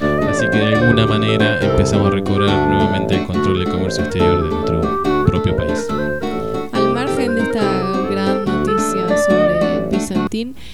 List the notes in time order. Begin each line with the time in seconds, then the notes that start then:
Already playing: D2 D5
0.18 A3 D4 A4 D#5
0.28 D5
0.32 A1
0.40 C5
0.52 A3 D4 F#4
0.62 D5
0.72 D2 A3 D4 F#4 D5
0.82 C5
0.93 G4
1.07 A3 D4 F#4
1.18 A1
1.28 G4 A4
1.32 A4
1.39 A3 D4 F#4 C5
1.61 C2 C4 D#4 G4 A#4
1.70 A4
1.93 C4 D#4 G4 A4
2.03 G2 G4
2.26 C4 D#4 F#4
2.37 G4
2.47 D2 A3 D4 F#4
2.80 A3 D4 A4
2.91 A1
3.12 A3 D4 F#4
3.33 D2 A3 D4 F#4
3.57 A4
3.65 A3 D4 F#4
3.76 A1 A#4
3.88 C5
3.98 A3 D4 F#4
4.10 A#4
4.19 D2 A3 D4 A4
4.42 G4
4.50 A3 D4 A4
4.62 A1 A4
4.82 A3 D4 F#4 G4
5.04 D2 A3 D4 F#4
5.26 A4
5.35 A3 D4 A4
5.47 A1 A#4
5.58 C5
5.68 A3 D4 A4
5.78 A#4
5.89 D2 A3 D4 A4
5.99 C5
6.21 A3 D4 F#4 A#4
6.32 A1 A4
6.54 A3 D4 F#4
6.75 C2 C4 D#4 G4
6.96 A4
7.07 C4 D#4 G4
7.17 G2 A#4
7.28 C5
7.39 C4 D#4 A#4
7.50 A#4
7.60 C2 C4 D#4 G4 A4
7.83 G4
7.93 C4 D#4 F#4
8.03 G2 A4
8.26 C4 D#4 G4
8.45 D2 A3 D4 F#4
8.68 A4
8.77 A3 D4 A4
8.88 A1
9.08 A3 D4 A4 D5
9.29 D2 A3 D4 F#4
9.61 A3 D4 F#4
9.73 A1
9.93 A3 D4 F#4
10.14 D2 A3 D4 F#4